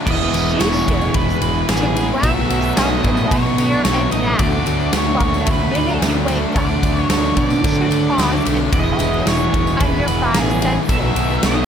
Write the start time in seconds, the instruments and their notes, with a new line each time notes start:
0.05 picked electric bass E1, distorted electric guitar E2 B2, overdriven electric guitar E3 G#3 B3 E4, lead electric guitar D#5, kick, crash, tambourine
0.33 picked electric bass E1, distorted electric guitar B2, overdriven electric guitar E3 G#3 B3 E4, ride, tambourine
0.60 picked electric bass E1, distorted electric guitar E2 B2, overdriven electric guitar E3 G#3 B3 E4, lead electric guitar C#5, snare, ride, tambourine
0.88 picked electric bass E1, distorted electric guitar B2, overdriven electric guitar E3 G#3 B3 E4, kick, ride
1.01 tambourine
1.14 picked electric bass E1, overdriven electric guitar E3 G#3 B3 E4, lead electric guitar B4, kick, ride
1.41 picked electric bass E1, overdriven electric guitar E3 G#3 B3 E4, ride, tambourine
1.55 tambourine
1.68 picked electric bass A1, distorted electric guitar E2 B2, overdriven electric guitar E3 G#3 B3 E4, lead electric guitar G#4, snare, ride, tambourine
1.95 distorted electric guitar B2, overdriven electric guitar E3 G#3 B3 E4, ride, tambourine
2.23 picked electric bass B1, overdriven electric guitar B2 D#3 F#3 A3 D#4 F#4, distorted electric guitar B3, lead electric guitar E5, kick, ride, tambourine
2.48 picked electric bass B1, overdriven electric guitar B2 F#3 A3 D#4, distorted electric guitar B3, ride, tambourine
2.64 tambourine
2.77 picked electric bass B1, overdriven electric guitar B2 F#3 A3 D#4, distorted electric guitar B3, lead electric guitar D#5, snare, ride, tambourine
3.02 picked electric bass A2, overdriven electric guitar B2 F#3 A3, distorted electric guitar B3, kick, ride
3.06 overdriven electric guitar D#4
3.17 tambourine
3.31 overdriven electric guitar B2 F#3 A3 D#4, picked electric bass B2, lead electric guitar C#5, kick, ride
3.58 overdriven electric guitar B2 F#3 A3 D#4, ride, tambourine
3.72 tambourine
3.84 picked electric bass B1, overdriven electric guitar B2 F#3 A3 D#4, distorted electric guitar B3, lead electric guitar C#5, snare, ride, tambourine
4.11 picked electric bass A1, overdriven electric guitar B2 F#3 A3 D#4, distorted electric guitar B3, lead electric guitar D#5, ride, tambourine
4.39 picked electric bass D2, overdriven electric guitar D3 F#3 A3 D4 F#4, lead electric guitar D5, kick, ride, tambourine
4.65 picked electric bass D2, overdriven electric guitar D3 F#3 A3 D4, ride, tambourine
4.80 tambourine
4.93 picked electric bass D2, overdriven electric guitar D3 F#3 A3 D4, lead electric guitar C#5, snare, ride, tambourine
5.20 picked electric bass D2, overdriven electric guitar D3 F#3 A3 D4, kick, ride
5.34 tambourine
5.46 picked electric bass D2, overdriven electric guitar D3 F#3 A3 D4, lead electric guitar B4, kick, ride
5.74 picked electric bass D2, overdriven electric guitar D3 F#3 A3 D4, ride
5.89 tambourine
6.00 picked electric bass D2, overdriven electric guitar D3 F#3 A3 D4, snare, ride, tambourine
6.28 overdriven electric guitar D3 F#3 A3 D4, ride, tambourine
6.55 picked electric bass D2, overdriven electric guitar D3 F#3 A3 D4, lead electric guitar D5, kick, ride, tambourine
6.70 tambourine
6.83 picked electric bass D2, overdriven electric guitar D3 F#3 A3 D4, kick, ride, tambourine
6.97 lead electric guitar C#5, tambourine
7.10 picked electric bass D2, overdriven electric guitar D3 F#3 A3 D4, lead electric guitar C#5, snare, ride, tambourine
7.24 tambourine
7.37 picked electric bass B2, overdriven electric guitar D3 F#3 A3 D4, lead electric guitar D5, kick, ride, tambourine
7.50 tambourine
7.64 overdriven electric guitar D3 F#3 A3 D4, picked electric bass D3, kick, ride
7.90 overdriven electric guitar D3 F#3 A3 D4, ride, tambourine
8.17 picked electric bass D2, overdriven electric guitar D3 F#3 A3 D4, snare, ride, tambourine
8.32 tambourine
8.44 picked electric bass B1, overdriven electric guitar D3 F#3 A3 D4, ride, tambourine
8.71 picked electric bass E1, distorted electric guitar E2, overdriven electric guitar E3 G#3 B3 E4, lead electric guitar D#5, kick, ride, tambourine
8.75 distorted electric guitar B2 E3
8.97 picked electric bass E1, overdriven electric guitar E3 G#3 B3 E4, ride, tambourine
9.03 distorted electric guitar B2
9.13 tambourine
9.25 picked electric bass E1, distorted electric guitar E2 B2, overdriven electric guitar E3 G#3 B3 E4, lead electric guitar C#5, snare, ride, tambourine
9.30 distorted electric guitar E3
9.52 picked electric bass E1, overdriven electric guitar E3 G#3 B3 E4, kick, ride
9.57 distorted electric guitar B2
9.67 tambourine
9.79 picked electric bass E1, overdriven electric guitar E3 G#3 B3 E4, lead electric guitar B4, kick, ride
10.06 picked electric bass E1, overdriven electric guitar E3 G#3 B3 E4, ride, tambourine
10.21 tambourine
10.33 picked electric bass A1, distorted electric guitar E2 B2, overdriven electric guitar E3 G#3 B3 E4, lead electric guitar G#4, snare, ride, tambourine
10.37 distorted electric guitar E3
10.60 distorted electric guitar B2, overdriven electric guitar E3 G#3 B3 E4, ride, tambourine
10.87 picked electric bass B1, overdriven electric guitar B2 D#3 F#3 A3 D#4, lead electric guitar E5, kick, ride, tambourine
10.91 distorted electric guitar B3, overdriven electric guitar F#4
11.13 picked electric bass B1, overdriven electric guitar B2 F#3 A3 D#4, distorted electric guitar B3, ride, tambourine
11.30 tambourine
11.41 picked electric bass B1, overdriven electric guitar B2 F#3 A3 D#4, snare, ride, tambourine
11.45 distorted electric guitar B3, lead electric guitar D#5